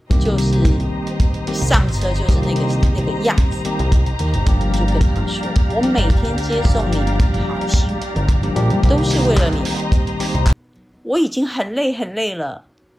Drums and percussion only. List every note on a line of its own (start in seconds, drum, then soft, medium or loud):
0.11 kick loud
0.11 closed hi-hat medium
0.25 closed hi-hat soft
0.38 closed hi-hat medium
0.53 closed hi-hat soft
0.65 kick loud
0.65 closed hi-hat medium
0.80 closed hi-hat soft
1.07 closed hi-hat soft
1.20 kick loud
1.20 closed hi-hat medium
1.34 closed hi-hat soft
1.47 closed hi-hat medium
1.61 closed hi-hat soft
1.74 kick loud
1.74 closed hi-hat medium
1.89 closed hi-hat soft
2.01 closed hi-hat medium
2.16 closed hi-hat soft
2.29 kick loud
2.29 closed hi-hat medium
2.43 closed hi-hat soft
2.56 closed hi-hat medium
2.70 closed hi-hat soft
2.83 kick loud
2.83 closed hi-hat medium
2.98 closed hi-hat soft
3.25 closed hi-hat soft
3.38 kick loud
3.38 closed hi-hat medium
3.52 closed hi-hat soft
3.65 closed hi-hat medium
3.79 closed hi-hat soft
3.92 kick loud
3.92 closed hi-hat medium
4.06 closed hi-hat soft
4.19 closed hi-hat medium
4.34 closed hi-hat soft
4.47 kick loud
4.47 closed hi-hat medium
4.61 closed hi-hat soft
4.74 closed hi-hat medium
4.88 closed hi-hat soft
5.01 kick loud
5.01 closed hi-hat medium
5.16 closed hi-hat soft
5.43 closed hi-hat soft
5.56 kick loud
5.56 closed hi-hat medium
5.70 closed hi-hat soft
5.83 closed hi-hat medium
5.98 closed hi-hat soft
6.10 kick loud
6.10 closed hi-hat medium
6.25 closed hi-hat soft
6.38 closed hi-hat medium
6.52 closed hi-hat soft
6.65 kick loud
6.65 closed hi-hat medium
6.80 closed hi-hat soft
6.93 closed hi-hat medium
7.07 closed hi-hat soft
7.20 kick loud
7.20 closed hi-hat medium
7.34 closed hi-hat soft
7.61 closed hi-hat soft
7.74 kick loud
7.74 closed hi-hat medium
7.89 closed hi-hat soft
8.02 closed hi-hat medium
8.16 closed hi-hat soft
8.29 kick loud
8.29 closed hi-hat medium
8.43 closed hi-hat soft
8.56 closed hi-hat medium
8.70 closed hi-hat soft
8.83 kick loud
8.83 closed hi-hat medium
8.98 closed hi-hat soft
9.11 open hi-hat loud
9.25 closed hi-hat soft
9.38 kick loud
9.38 clap loud
9.38 closed hi-hat medium
9.53 closed hi-hat soft
9.65 open hi-hat medium
9.80 closed hi-hat soft
9.92 kick loud
9.92 closed hi-hat medium
10.07 closed hi-hat soft
10.20 open hi-hat medium
10.35 closed hi-hat soft
10.47 kick loud
10.47 clap loud
10.47 closed hi-hat medium